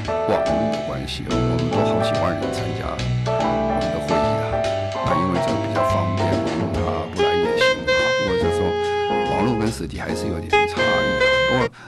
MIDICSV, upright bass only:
0, 0, Header, 1, 3, 480
1, 0, Start_track
1, 0, Tempo, 417827
1, 53, Time_signature, 4, 2, 24, 8
1, 13415, End_track
2, 0, Start_track
2, 0, Title_t, "Upright bass"
2, 0, Program_c, 0, 32
2, 55, Note_on_c, 0, 40, 88
2, 519, Note_off_c, 0, 40, 0
2, 533, Note_on_c, 0, 38, 82
2, 998, Note_off_c, 0, 38, 0
2, 1012, Note_on_c, 0, 36, 85
2, 1477, Note_off_c, 0, 36, 0
2, 1499, Note_on_c, 0, 35, 91
2, 1961, Note_off_c, 0, 35, 0
2, 1968, Note_on_c, 0, 33, 90
2, 2435, Note_off_c, 0, 33, 0
2, 2454, Note_on_c, 0, 31, 89
2, 2919, Note_off_c, 0, 31, 0
2, 2938, Note_on_c, 0, 33, 86
2, 3226, Note_off_c, 0, 33, 0
2, 3412, Note_on_c, 0, 35, 98
2, 3878, Note_off_c, 0, 35, 0
2, 3896, Note_on_c, 0, 36, 92
2, 4360, Note_off_c, 0, 36, 0
2, 4385, Note_on_c, 0, 38, 95
2, 4845, Note_off_c, 0, 38, 0
2, 4853, Note_on_c, 0, 45, 85
2, 5319, Note_off_c, 0, 45, 0
2, 5327, Note_on_c, 0, 43, 89
2, 5621, Note_off_c, 0, 43, 0
2, 5804, Note_on_c, 0, 48, 96
2, 6275, Note_off_c, 0, 48, 0
2, 6288, Note_on_c, 0, 44, 93
2, 6757, Note_off_c, 0, 44, 0
2, 6762, Note_on_c, 0, 43, 97
2, 7235, Note_off_c, 0, 43, 0
2, 7246, Note_on_c, 0, 40, 92
2, 7717, Note_off_c, 0, 40, 0
2, 7738, Note_on_c, 0, 41, 84
2, 8485, Note_off_c, 0, 41, 0
2, 8528, Note_on_c, 0, 40, 62
2, 8677, Note_off_c, 0, 40, 0
2, 8683, Note_on_c, 0, 36, 76
2, 9137, Note_off_c, 0, 36, 0
2, 9165, Note_on_c, 0, 48, 74
2, 9618, Note_off_c, 0, 48, 0
2, 9660, Note_on_c, 0, 41, 88
2, 10407, Note_off_c, 0, 41, 0
2, 10457, Note_on_c, 0, 42, 65
2, 10610, Note_off_c, 0, 42, 0
2, 10625, Note_on_c, 0, 36, 86
2, 11368, Note_off_c, 0, 36, 0
2, 11415, Note_on_c, 0, 40, 61
2, 11569, Note_off_c, 0, 40, 0
2, 11574, Note_on_c, 0, 41, 86
2, 12489, Note_off_c, 0, 41, 0
2, 12530, Note_on_c, 0, 36, 85
2, 13415, Note_off_c, 0, 36, 0
2, 13415, End_track
3, 0, Start_track
3, 0, Title_t, "Muted upright bass strokes"
3, 3260, Note_on_c, 9, 29, 40
3, 3375, Note_off_c, 9, 29, 0
3, 13415, End_track
0, 0, End_of_file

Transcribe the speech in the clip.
网络的关系哦，我们都好几万人参加。我们的会议了，那因为就比较方便，网络他不来也行啊。不过就说网络跟实体还是有点差异啊。不过